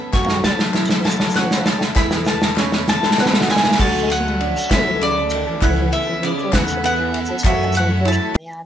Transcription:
Already playing: C#3 B3 C#4 A4 B4 E5 B5
0.00 B3
0.12 F#2 C#3 E3 F#3 A3 C#4 F#4 A4 C#6, kick, snare, clap, shaker
0.29 snare
0.43 E3 F#3 A3 C#4 A4 A5, snare
0.57 E3 A3 C#4 A4, snare
0.74 E4, snare, clap
0.88 E3 A3 C#4 A4, snare
1.03 F#2 C#3 E3 A3 C#4 A4 A5, snare, clap, shaker
1.20 snare
1.34 E3 A3 C#4 A4 F#5, snare, clap
1.49 E3 A3 C#4 A4, snare
1.66 A5, snare
1.79 E3 A3 C#4 A4, snare
1.95 E2 E3 B3 E4 A4 B4 B5, kick, snare, clap, shaker
2.11 snare
2.25 E3 B3 E4 A4 A5, snare
2.41 B3 E4 A4, snare
2.56 C#4, snare, clap
2.71 B3 E4 A4, snare, shaker
2.87 E3 B3 E4 A4 A5, snare, clap, shaker
3.03 snare, shaker
3.11 snare
3.18 E3 B3 E4 A4 F#5, snare, clap, shaker
3.26 snare
3.33 B3 E4 A4, snare
3.41 snare
3.49 G#5, snare
3.56 snare
3.64 B3 E4 A4, snare, shaker
3.72 snare
3.79 D2 D3 F#3 A3 C#4 F#4 A4 E5 A5, kick, clap, crash, shaker
4.10 F#3 A3 C#4 A4 F#5, ride
4.25 A3 C#4 A4
4.40 D4, ride
4.56 A3 C#4 A4
4.70 D2 D3 F#3 A3 C#4 A4 E5, kick, snare, clap, ride, shaker
4.86 shaker
5.01 C#3 F#3 A3 C#4 A4 D5, ride
5.16 A3 A4, shaker
5.31 ride
5.47 A3 C#4 A4
5.61 C#2 C#3 E3 B3 C#4 E4 A4 B4 E5 F#5, kick, clap, ride, shaker
5.91 E3 B3 C#4 A4 E5, ride
6.06 B3 C#4 A4
6.23 C#3 D5, ride
6.37 B3 C#4 A4
6.52 E2 C#3 E3 B3 C#4 A4 F#5, kick, snare, clap, ride, shaker
6.68 shaker
6.82 E3 B3 C#4 A4 F#5, ride
6.97 B3 C#4 A4
7.14 ride
7.29 B3 C#4 A4
7.44 F#2 C#3 E3 F#3 A3 C#4 F#4 A4 E5, kick, clap, ride, shaker
7.74 E3 A3 C#4 A4 F#5, ride
7.88 E3 A3 C#4 A4
8.05 E4 A5, ride
8.19 E3 A3 C#4 A4

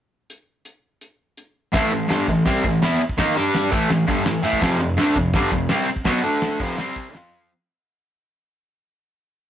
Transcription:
0.30 closed hi-hat
0.65 closed hi-hat
1.01 closed hi-hat
1.37 closed hi-hat
1.72 A2 E3 A3, kick, snare, crash
1.91 A2 E3
2.08 G2 D3 G3, snare, tambourine, crash
2.28 A2 E3, kick
2.45 C3 G3 C4, kick, snare, crash
2.64 A2 E3, kick
2.82 E3 B3 E4, snare, tambourine, crash
3.01 muted distorted electric guitar stroke
3.09 kick
3.18 D#3 A#3 D#4, kick, snare, crash
3.36 G3 D4 G4
3.54 snare, tambourine, crash
3.70 A2 E3 A3, kick
3.89 A2 E3, snare, crash
4.07 G2 D3 G3, kick
4.25 A2 E3, snare, tambourine, crash
4.42 A2 E3 A3
4.53 kick
4.61 F2 C3 F3, kick, snare, crash
4.79 F2 C3
4.97 D3 A3 D4, snare, tambourine, crash
5.16 F2 C3, kick
5.33 G2 D3 G3, kick, snare, crash
5.52 F2 C3, kick
5.69 C3 G3 C4, snare, tambourine, crash
5.88 muted distorted electric guitar stroke
5.96 kick
6.05 B2 F#3 B3, kick, snare, crash
6.23 D3 A3 D4
6.41 snare, tambourine, crash
6.59 F2 C3 F3, kick, crash
6.78 C3 G3 C4, snare, crash
6.96 kick
7.14 F3 C4 F4, snare, tambourine, crash

